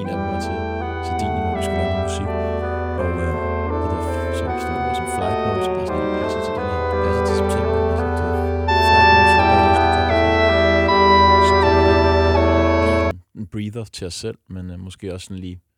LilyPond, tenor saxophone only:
\new Staff \with { instrumentName = "Tenor saxophone" } { \time 3/4 \key e \minor \tempo 4 = 83 g8 a8 b8 a8 g8 g8 | a8 b8 c'8 a8 d'8 c'8 | b4 a8 fis8 g8 a8 | b8 g8 g8 a8 b8 r8 |
\key a \dorian a8 g8 g8 b8 a8 g8 | g2 a4 | }